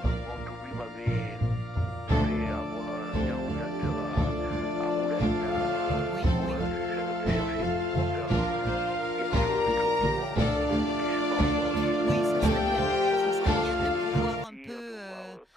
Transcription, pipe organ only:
0.03 2.06 F4 soft
0.03 2.10 A#4 medium
0.03 2.08 D5 soft
0.03 2.07 F5 soft
2.09 8.25 F3 medium
2.09 8.25 A4 medium
2.09 6.19 D5 medium
2.09 8.25 A5 loud
6.24 8.30 C5 medium
8.28 14.44 F4 medium
8.28 10.36 A#4 medium
8.28 14.44 D5 medium
8.28 14.44 F5 medium
10.37 14.44 A5 medium

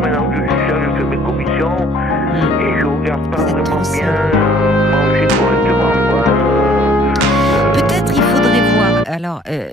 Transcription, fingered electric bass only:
0.00 0.16 B1 medium
0.19 0.48 C2 medium
0.50 1.42 C#2 medium
1.46 1.76 C#2 medium
1.78 2.08 C#2 medium
2.10 2.40 D2 medium
2.42 3.34 D#2 medium
3.38 3.68 D#2 medium
3.70 4.00 F#1 medium
4.01 4.31 G1 medium
4.33 5.26 G#1 medium
5.29 5.59 C2 medium
5.62 5.92 B1 medium
5.94 6.24 C2 medium
6.26 7.18 C#2 medium
7.22 7.52 C#2 medium
7.54 7.83 G#1 medium
7.86 8.15 A1 medium
8.17 9.04 A#1 loud

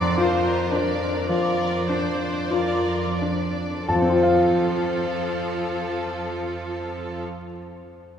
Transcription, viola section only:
0.00 0.19 D5 medium
0.19 0.73 C5 soft
0.73 1.30 A#4 soft
1.30 1.90 D5 soft
1.89 2.53 C5 soft
2.51 3.20 D5 soft
3.87 7.22 F3 soft
3.87 7.23 F4 soft

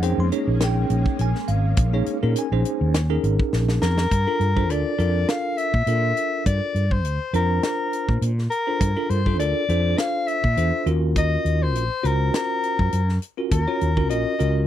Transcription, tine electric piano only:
0.03 0.27 C#4 medium
0.03 0.27 D#4 medium
0.03 0.27 G#4 medium
0.03 0.27 C5 medium
0.03 0.18 G5 medium
0.20 0.27 C6 medium
0.32 1.28 C#4 medium
0.32 1.27 D#4 medium
0.32 1.28 G#4 medium
0.32 1.28 C#5 medium
0.64 1.17 G5 medium
1.21 1.48 G#5 medium
1.48 2.32 F5 medium
1.93 2.17 C#4 medium
1.93 2.17 D#4 medium
1.93 2.17 G#4 medium
1.93 2.17 C#5 medium
2.23 2.46 C#4 medium
2.23 2.46 D#4 medium
2.23 2.46 G#4 medium
2.23 2.46 A#4 medium
2.39 3.21 G#5 medium
2.52 2.99 C#4 medium
2.52 2.99 D#4 medium
2.52 2.99 G#4 medium
2.52 2.99 C5 medium
3.10 4.05 C#4 medium
3.10 4.05 D#4 medium
3.10 4.05 G#4 medium
3.10 4.05 A#4 medium
4.27 4.50 D4 medium
4.27 4.51 F4 medium
4.27 4.51 A4 medium
4.27 4.51 A#4 medium
4.56 4.67 D4 medium
4.56 4.67 F4 medium
4.56 4.67 A4 medium
4.56 4.67 C5 medium
4.69 4.94 D4 medium
4.69 4.94 F4 medium
4.69 4.94 A4 medium
4.69 4.94 A#4 medium
4.98 5.71 D4 medium
4.98 5.72 F4 medium
4.98 5.72 A4 medium
4.98 5.72 A#4 medium
5.88 6.84 D4 medium
5.88 6.84 F4 medium
5.88 6.84 A4 medium
5.88 6.84 A#4 medium
7.34 8.30 D4 medium
7.34 8.30 F4 medium
7.34 8.30 A#4 medium
7.34 8.30 C5 medium
8.67 8.91 D4 medium
8.67 8.91 F4 medium
8.67 8.91 A4 medium
8.67 8.91 C5 medium
8.96 9.20 D4 medium
8.96 9.20 F4 medium
8.96 9.20 A4 medium
8.96 9.20 A#4 medium
9.27 9.37 D4 medium
9.27 9.37 F4 medium
9.27 9.37 A4 medium
9.27 9.37 C5 medium
9.39 9.64 D4 medium
9.39 9.64 F4 medium
9.39 9.64 A4 medium
9.39 9.64 A#4 medium
9.69 10.42 D4 medium
9.69 10.42 F4 medium
9.69 10.42 A4 medium
9.69 10.42 C5 medium
10.57 10.87 D4 medium
10.57 10.85 F4 medium
10.57 10.87 A4 medium
10.57 10.87 C5 medium
10.86 11.83 C#4 medium
10.86 11.83 F4 medium
10.86 11.83 F#4 medium
10.86 11.83 A#4 medium
12.03 13.00 C#4 medium
12.03 13.00 F4 medium
12.03 13.00 F#4 medium
12.03 13.00 C5 medium
13.38 13.61 C#4 medium
13.38 13.61 F4 medium
13.38 13.61 F#4 medium
13.38 13.61 A#4 medium
13.68 13.91 C#4 medium
13.68 13.91 F4 medium
13.68 13.91 F#4 medium
13.68 13.91 C#5 medium
13.97 14.08 C#4 medium
13.97 14.08 F4 medium
13.97 14.08 F#4 medium
13.97 14.08 A#4 medium
14.09 14.34 C#4 medium
14.09 14.34 F4 medium
14.09 14.34 F#4 medium
14.09 14.34 A#4 medium
14.39 14.66 C#4 medium
14.39 14.66 F4 medium
14.39 14.66 F#4 medium
14.39 14.66 A#4 medium

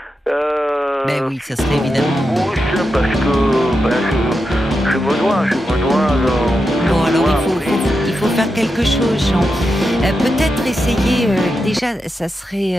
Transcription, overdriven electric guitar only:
1.60 1.78 D2 loud
1.60 1.78 A2 medium
1.60 1.79 D3 loud
1.79 1.95 D2 medium
1.79 1.95 A2 medium
1.98 2.17 F2 loud
1.98 2.18 C3 medium
1.98 2.19 F3 loud
2.20 2.35 D2 medium
2.20 2.35 A2 medium
2.57 2.75 G#2 loud
2.57 2.76 D#3 medium
2.57 2.76 G#3 loud
2.75 2.92 D2 medium
2.75 2.92 A2 medium
2.95 3.13 D2 loud
2.95 3.13 A2 medium
2.95 3.14 D3 medium
3.13 3.32 C3 loud
3.13 3.33 G3 loud
3.13 3.33 C4 loud
3.32 3.52 D2 medium
3.32 3.53 A2 medium
3.32 3.53 D3 loud
3.52 3.72 F2 loud
3.52 3.72 C3 loud
3.52 3.73 F3 loud
3.72 3.91 D2 medium
3.72 3.92 A2 loud
3.72 3.91 D3 loud
3.92 4.10 G2 loud
3.92 4.11 D3 loud
3.92 4.11 G3 loud
4.10 4.31 A2 medium
4.10 4.31 E3 loud
4.10 4.31 A3 loud
4.31 muted overdriven electric guitar stroke medium
4.50 4.70 D2 medium
4.50 4.70 A2 medium
4.50 4.71 D3 loud
4.70 4.89 C3 loud
4.70 4.90 G3 loud
4.70 4.91 C4 loud
4.90 5.06 C3 medium
4.90 5.07 G3 medium
5.10 5.29 D3 medium
5.10 5.29 A3 loud
5.10 5.30 D4 loud
5.31 5.46 C3 medium
5.31 5.46 G3 medium
5.68 5.88 F#3 medium
5.68 5.88 C#4 loud
5.68 5.88 F#4 loud
5.89 6.05 C3 medium
5.89 6.05 G3 medium
6.08 6.27 C3 medium
6.08 6.28 G3 medium
6.08 6.28 C4 loud
6.28 6.46 A2 loud
6.28 6.47 E3 loud
6.28 6.48 A3 loud
6.46 6.66 C3 medium
6.46 6.66 G3 medium
6.46 6.67 C4 medium
6.66 6.86 D3 medium
6.66 6.86 A3 loud
6.66 6.87 D4 loud
6.86 7.05 C3 medium
6.86 7.05 G3 medium
6.86 7.05 C4 medium
7.05 7.25 E3 medium
7.05 7.25 B3 medium
7.05 7.25 E4 loud
7.25 7.45 G3 medium
7.25 7.45 D4 loud
7.25 7.45 G4 medium
7.45 muted overdriven electric guitar stroke medium
7.66 7.83 C3 medium
7.66 7.84 G3 medium
7.66 7.85 C4 medium
7.84 8.03 G2 medium
7.84 8.03 D3 loud
7.84 8.04 G3 loud
8.05 8.20 G2 medium
8.05 8.21 D3 medium
8.23 8.42 A#2 medium
8.23 8.43 F3 medium
8.23 8.43 A#3 loud
8.45 8.60 G2 medium
8.45 8.60 D3 medium
8.84 9.02 C#3 loud
8.84 9.02 G#3 loud
8.84 9.03 C#4 loud
9.04 9.19 G2 medium
9.04 9.19 D3 medium
9.21 9.40 G2 medium
9.21 9.41 D3 loud
9.21 9.41 G3 loud
9.41 9.60 F2 loud
9.41 9.61 C3 loud
9.41 9.61 F3 loud
9.61 9.80 G2 medium
9.61 9.80 D3 medium
9.61 9.80 G3 medium
9.82 10.00 A#2 medium
9.82 10.00 F3 medium
9.82 10.01 A#3 loud
10.01 10.19 G2 medium
10.01 10.20 D3 loud
10.01 10.19 G3 medium
10.19 10.39 C3 medium
10.19 10.39 G3 medium
10.19 10.39 C4 loud
10.39 10.58 D3 medium
10.39 10.58 A3 loud
10.39 10.59 D4 loud
10.58 muted overdriven electric guitar stroke medium
10.77 10.97 G2 loud
10.77 10.97 D3 medium
10.77 10.97 G3 medium
10.97 11.17 C3 loud
10.97 11.17 G3 loud
10.97 11.17 C4 loud
11.19 11.34 C3 medium
11.19 11.34 G3 medium
11.37 11.56 D3 loud
11.37 11.56 A3 medium
11.37 11.56 D4 medium
11.56 11.72 C3 medium
11.56 11.73 G3 medium

